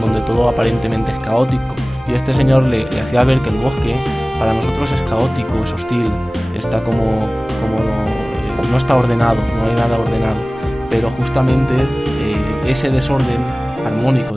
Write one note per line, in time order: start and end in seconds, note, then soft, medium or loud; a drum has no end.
0.00 2.31 C5 medium
0.00 2.30 G5 medium
0.00 2.31 D#6 medium
0.05 0.27 C2 medium
0.05 0.88 C3 medium
0.05 0.33 C4 medium
0.05 2.30 D#4 medium
0.05 2.30 G4 medium
0.05 2.31 A#4 medium
0.05 2.31 C5 medium
0.05 2.33 C6 medium
0.05 kick loud
0.05 closed hi-hat medium
0.34 0.55 C2 medium
0.34 0.94 A#3 medium
0.34 kick medium
0.34 closed hi-hat medium
0.63 0.84 C2 loud
0.63 snare loud
0.63 closed hi-hat medium
0.92 1.23 C2 medium
0.92 1.20 C4 medium
0.92 kick medium
0.92 closed hi-hat medium
1.20 1.75 C4 medium
1.20 closed hi-hat medium
1.35 closed hi-hat soft
1.49 1.69 C2 medium
1.49 kick medium
1.49 closed hi-hat medium
1.77 1.98 C2 medium
1.77 snare loud
1.77 closed hi-hat medium
2.06 2.26 C2 medium
2.06 2.37 D#4 medium
2.06 closed hi-hat medium
2.33 2.55 D2 medium
2.33 3.16 D3 medium
2.33 4.59 G#3 medium
2.33 4.58 D4 medium
2.33 2.64 D4 medium
2.33 4.59 F4 medium
2.33 4.61 A#4 medium
2.33 4.60 A#4 medium
2.33 6.88 F5 medium
2.33 4.61 A#5 medium
2.33 4.61 D6 medium
2.33 kick loud
2.33 closed hi-hat medium
2.63 2.84 D2 medium
2.63 3.23 D4 medium
2.63 closed hi-hat medium
2.91 3.12 D2 medium
2.91 snare loud
2.91 closed hi-hat medium
3.20 3.51 D2 medium
3.20 3.51 F4 medium
3.20 kick loud
3.20 closed hi-hat medium
3.49 3.94 G#4 medium
3.49 kick medium
3.49 closed hi-hat medium
3.63 closed hi-hat soft
3.77 3.98 D2 medium
3.77 kick medium
3.77 closed hi-hat medium
3.92 4.65 G4 loud
4.06 4.26 D2 loud
4.06 snare loud
4.06 closed hi-hat medium
4.34 4.55 D#2 medium
4.34 closed hi-hat medium
4.62 4.84 F2 loud
4.62 6.59 C4 medium
4.62 6.59 F4 medium
4.62 6.59 A4 medium
4.62 5.08 A4 loud
4.62 6.90 A4 medium
4.62 6.90 C5 medium
4.62 6.60 C5 medium
4.62 11.45 C6 medium
4.62 kick loud
4.62 closed hi-hat medium
4.91 5.12 F2 medium
4.91 kick medium
4.91 closed hi-hat medium
5.06 5.51 F4 medium
5.20 5.41 F2 medium
5.20 snare loud
5.20 closed hi-hat medium
5.49 5.80 F2 medium
5.49 5.77 D#4 medium
5.49 kick medium
5.49 closed hi-hat medium
5.77 6.32 F4 medium
5.77 closed hi-hat medium
6.06 6.27 F2 medium
6.06 kick medium
6.06 closed hi-hat medium
6.34 6.55 F2 medium
6.34 snare loud
6.34 closed hi-hat medium
6.63 6.84 A#1 medium
6.63 6.89 C4 soft
6.63 6.94 D4 medium
6.63 6.92 F4 soft
6.63 6.92 A4 soft
6.63 6.92 C5 soft
6.63 closed hi-hat medium
6.78 closed hi-hat medium
6.91 7.12 C2 loud
6.91 7.73 C3 medium
6.91 7.49 A#3 medium
6.91 9.16 C4 medium
6.91 7.20 C4 medium
6.91 9.16 D#4 medium
6.91 9.16 G4 medium
6.91 14.30 A#4 medium
6.91 9.17 A#4 medium
6.91 11.45 D#5 medium
6.91 11.45 G5 medium
6.91 kick loud
6.91 closed hi-hat medium
7.20 7.41 C2 medium
7.20 7.79 C4 medium
7.20 7.76 D#4 medium
7.20 closed hi-hat medium
7.49 7.69 C2 medium
7.49 8.06 A#3 medium
7.49 snare loud
7.49 closed hi-hat medium
7.78 8.08 C2 medium
7.78 8.90 D#4 medium
7.78 8.06 D#4 medium
7.78 kick medium
7.78 closed hi-hat medium
8.06 8.63 A#3 medium
8.06 8.50 G4 loud
8.06 kick medium
8.06 closed hi-hat medium
8.21 closed hi-hat soft
8.35 8.55 C2 medium
8.35 10.62 G4 medium
8.35 kick medium
8.35 closed hi-hat medium
8.49 9.20 F4 loud
8.63 8.84 C2 medium
8.63 9.20 A#3 medium
8.63 snare loud
8.63 closed hi-hat medium
8.92 9.12 A#1 medium
8.92 9.48 D#4 medium
8.92 closed hi-hat medium
9.19 9.41 C2 medium
9.19 10.02 C3 medium
9.19 9.77 A#3 medium
9.19 11.44 C4 medium
9.19 11.45 D#4 medium
9.19 9.60 D#4 loud
9.19 11.45 G4 medium
9.19 11.45 A#4 medium
9.19 kick loud
9.19 closed hi-hat medium
9.48 9.69 C2 medium
9.48 10.05 D#4 medium
9.48 kick medium
9.48 closed hi-hat medium
9.63 10.08 F4 medium
9.77 9.98 C2 loud
9.77 10.34 A#3 medium
9.77 snare loud
9.77 closed hi-hat medium
10.06 10.37 C2 medium
10.06 11.19 D#4 medium
10.06 10.34 G4 medium
10.06 kick loud
10.06 closed hi-hat medium
10.34 10.91 A#3 medium
10.34 10.89 G4 medium
10.34 closed hi-hat medium
10.49 closed hi-hat soft
10.63 10.84 C2 medium
10.63 11.54 G4 medium
10.63 kick medium
10.63 closed hi-hat medium
10.91 11.12 C2 medium
10.91 12.06 A#3 medium
10.91 snare loud
10.91 closed hi-hat medium
11.20 11.41 C2 medium
11.20 11.54 D#4 medium
11.20 11.47 F4 medium
11.20 closed hi-hat medium
11.47 11.69 D2 loud
11.47 12.30 D3 medium
11.47 13.76 F3 medium
11.47 13.73 D4 medium
11.47 13.73 F4 medium
11.47 11.76 F4 loud
11.47 13.73 G#4 medium
11.47 13.74 A#4 medium
11.47 14.30 F5 medium
11.47 13.75 G#5 medium
11.47 14.30 D6 medium
11.47 kick loud
11.47 closed hi-hat medium
11.77 11.98 D2 medium
11.77 12.34 D4 medium
11.77 12.36 G#4 loud
11.77 closed hi-hat medium
12.06 12.26 D2 loud
12.06 12.62 A#3 medium
12.06 snare loud
12.06 closed hi-hat medium
12.34 12.65 D2 medium
12.34 13.49 D4 medium
12.34 12.65 D#4 medium
12.34 kick medium
12.34 closed hi-hat medium
12.63 13.19 A#3 medium
12.63 13.22 D4 medium
12.63 kick medium
12.63 closed hi-hat medium
12.77 closed hi-hat soft
12.91 13.12 D2 medium
12.91 14.30 G#4 medium
12.91 kick medium
12.91 closed hi-hat medium
13.20 13.41 D2 loud
13.20 14.30 A#3 medium
13.20 13.77 C4 medium
13.20 snare loud
13.20 closed hi-hat medium
13.48 13.69 C2 medium
13.48 14.06 D4 medium
13.48 closed hi-hat medium
13.76 14.30 D3 medium
13.76 14.30 F3 medium
13.76 14.30 D4 medium
13.76 14.30 F4 medium
13.76 14.30 G#4 medium
13.76 14.30 A#4 medium
13.76 14.30 A#5 medium
14.06 14.30 D4 medium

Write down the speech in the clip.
donde todo aparentemente es caótico. Y este señor le, le hacía ver que el bosque para nosotros es caótico, es hostil, está como, como eh, no está ordenado, no hay nada ordenado. Pero justamente eh, ese desorden armónico